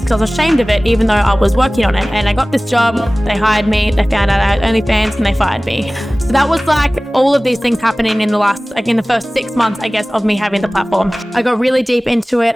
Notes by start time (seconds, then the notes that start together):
Already playing: C3 F3 G#3 C4 F4 G#4 C5
0.03 F1, kick
0.12 F4, closed hi-hat
0.31 F5, open hi-hat
0.50 G#1, clap, closed hi-hat
0.69 F1, kick, closed hi-hat
0.88 F1 C4, kick, closed hi-hat
0.95 closed hi-hat
1.01 closed hi-hat
1.07 closed hi-hat
1.12 closed hi-hat
1.17 C2, kick, closed hi-hat
1.21 G#3 G#4, closed hi-hat
1.26 G#1 C3 G#3 D#4 C5, kick, closed hi-hat
1.32 D#5
1.45 G#1 C4, kick, closed hi-hat
1.55 cross-stick
1.64 C3 G#4, closed hi-hat
1.74 G#1
1.83 G#1 C5, kick, closed hi-hat
2.02 clap, closed hi-hat
2.21 G#2, kick, closed hi-hat
2.40 D#4, closed hi-hat
2.59 closed hi-hat
2.78 G#3, closed hi-hat
2.87 D#2
2.97 G#2 C4, closed hi-hat
3.07 G#1, kick, cross-stick
3.16 G#4, closed hi-hat
3.35 C5, closed hi-hat
3.54 clap, closed hi-hat
3.73 D#2, kick, closed hi-hat
3.92 G#1 D#4, kick, closed hi-hat
4.09 G#3 G#4 C5, closed hi-hat
4.14 D#5
4.20 G#1, kick
4.25 C#3 G#3
4.29 C#2 C#3 F4, kick, closed hi-hat
4.35 C#5
4.49 C#2 G#3, kick, closed hi-hat
4.58 cross-stick
4.68 F4, closed hi-hat
4.87 C#2 C#5, kick, closed hi-hat
5.06 clap, closed hi-hat
5.25 F2, kick, closed hi-hat
5.43 C#4, closed hi-hat
5.63 closed hi-hat
5.81 C#3, closed hi-hat
6.00 G#3, closed hi-hat
6.10 C#2, kick
6.20 F4, closed hi-hat
6.39 C#5, open hi-hat
6.58 F2, clap, closed hi-hat
6.76 C#2 F5, kick, closed hi-hat
6.95 C#4 C#5
7.34 C3, closed hi-hat
7.52 A#3, closed hi-hat
7.62 cross-stick
7.71 D#4, closed hi-hat
7.91 C5, closed hi-hat
8.10 clap, closed hi-hat
8.29 closed hi-hat
8.47 C4, closed hi-hat
8.67 closed hi-hat
8.85 C3, closed hi-hat
9.05 A#3, closed hi-hat
9.14 cross-stick
9.24 D#4, closed hi-hat
9.43 C5, closed hi-hat
9.62 clap, closed hi-hat
9.80 closed hi-hat
9.99 C4, closed hi-hat
10.18 closed hi-hat
10.37 F3, closed hi-hat
10.56 G#3, closed hi-hat
10.66 cross-stick
10.75 F4, closed hi-hat
10.94 F5, closed hi-hat
11.13 clap, closed hi-hat
11.32 closed hi-hat